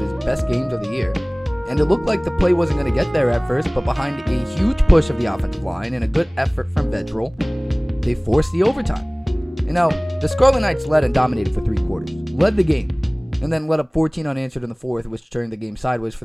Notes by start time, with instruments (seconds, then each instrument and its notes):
Already playing: upright bass C2, tine electric piano F#3 D#4 F4 C5, flugelhorn A#4
0.17 flugelhorn D5, closed hi-hat
0.22 flugelhorn D#5
0.39 kick
0.52 upright bass A#1, closed hi-hat
0.84 flugelhorn C#5, closed hi-hat
1.03 kick
1.14 upright bass F#1, flugelhorn C5, snare, closed hi-hat
1.46 flugelhorn A#4, kick, closed hi-hat
1.65 muted upright bass stroke
1.75 upright bass D#2, tine electric piano F#3 D#4 F4 G#4, kick, closed hi-hat
2.07 flugelhorn A#4, closed hi-hat
2.38 upright bass F2, tine electric piano D#4 F4 F#4 C5, snare, closed hi-hat
2.66 tenor saxophone A#4
2.70 tenor saxophone G#4, kick, closed hi-hat
2.89 kick
3.02 upright bass A#1, closed hi-hat
3.33 tenor saxophone F#4, kick, closed hi-hat
3.64 upright bass D#2, tenor saxophone F4, snare, closed hi-hat
3.85 kick
3.96 tenor saxophone D#4, closed hi-hat
4.26 upright bass F2, tine electric piano G#3 D#4 F4 C5, kick, closed hi-hat
4.57 tenor saxophone D#4, kick, closed hi-hat
4.88 upright bass D#2, tine electric piano G#3 D#4 F4 A#4, snare, closed hi-hat
5.21 closed hi-hat
5.39 kick
5.52 upright bass C2, closed hi-hat
5.84 closed hi-hat
6.02 kick
6.14 upright bass F2, snare, closed hi-hat
6.45 kick, closed hi-hat
6.76 upright bass A#1, tine electric piano A#3 D4 G#4 C5, kick, closed hi-hat
7.07 closed hi-hat
7.38 upright bass C2, tine electric piano A#3 D4 G#4 C5, snare, closed hi-hat
7.70 kick, closed hi-hat
7.89 kick
8.03 upright bass F2, kick, closed hi-hat
8.33 tine electric piano C6, kick, closed hi-hat
8.64 upright bass D2, tine electric piano G#5, snare, closed hi-hat
8.84 tine electric piano F5, kick
8.96 closed hi-hat
9.26 upright bass D#2, tine electric piano C4 F4 F#4, kick, closed hi-hat
9.57 kick, closed hi-hat
9.77 closed hi-hat
9.89 upright bass F2, tine electric piano D#5, snare, closed hi-hat
10.10 closed hi-hat
10.21 closed hi-hat
10.31 tine electric piano C#5
10.39 kick
10.52 upright bass C2, tine electric piano C5, closed hi-hat
10.74 tine electric piano A#4
10.84 closed hi-hat
10.94 tine electric piano G#4
11.02 muted upright bass stroke, kick
11.15 upright bass C#2, snare, closed hi-hat
11.36 tine electric piano F#4
11.46 kick, closed hi-hat
11.56 tine electric piano F4
11.77 upright bass D#2, tine electric piano F#3 C4 F4, kick, closed hi-hat
12.07 closed hi-hat
12.27 closed hi-hat
12.39 upright bass C#2, snare, closed hi-hat
12.60 closed hi-hat
12.71 upright bass C2, kick, closed hi-hat
12.90 kick
13.03 upright bass A#1, kick, closed hi-hat
13.33 kick, closed hi-hat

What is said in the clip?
his best games of the year. And it looked like the play wasn't going to get there at first, but behind a huge push of the offensive line and a good effort from Vedral, they forced the overtime. And now, the Scarlet Knights led and dominated for three quarters, led the game and then let up 14 unanswered in the fourth, which turned the game sideways for